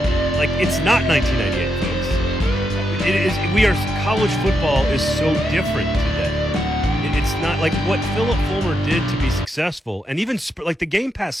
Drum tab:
HH |x-x-x-x-x-x-x-x-|x-x-x-x-x-x-x-x-|x-x-x-x-x-x-x-x-|x-x-x-x-x-x-x-x-|
SD |----o-------o---|----o-o--o--o---|----o-------o---|----o-o--o--o---|
BD |o-------o-----o-|o-------o-----o-|o-------o-----o-|o-------o-----o-|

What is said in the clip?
like it's not 1998, folks. it is. We are college football is so different today. It's yeah. not like what Philip Fulmer did to be successful, and even like the game passed